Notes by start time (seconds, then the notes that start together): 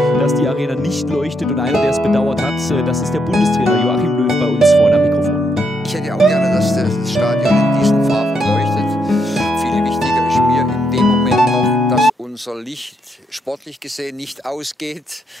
Already playing: B2 D3 B3 D4 F#4 B4
0.15 B3
0.47 D3
0.78 F#2
1.10 D4
1.43 B3
1.67 F#5
1.73 E2 G#3 E4 G#4 B4 E5
2.05 G#3
2.37 E3 F#5
2.69 B2
3.03 B3
3.33 G#3 G#5
3.65 B2 B3 D4 F#4 D5 F#5
3.97 B3
4.29 D3 F#5
4.61 F#2 D5
4.93 D4
5.24 B3
5.56 A2 C#3 F#3 E4 A4 F#5
6.20 F#3 E5
6.52 G#2
6.84 A2
7.15 B2 D5
7.45 C#3 E3 G#3 C#5 E5
7.49 G#3 C#4 E4
7.81 G#3
8.10 E3 E5
8.35 F#5
8.40 G#5
8.44 G#2
8.77 C#4
9.09 G#3
9.36 E2 E4 B4 G#5
9.72 G#3
10.01 E3 A5
10.35 B2
10.68 B3
10.98 G#3 B5
11.29 B2 D3 C#4 F#4 G#5
11.38 A5
11.47 G#5
11.63 B3
11.94 D3 A5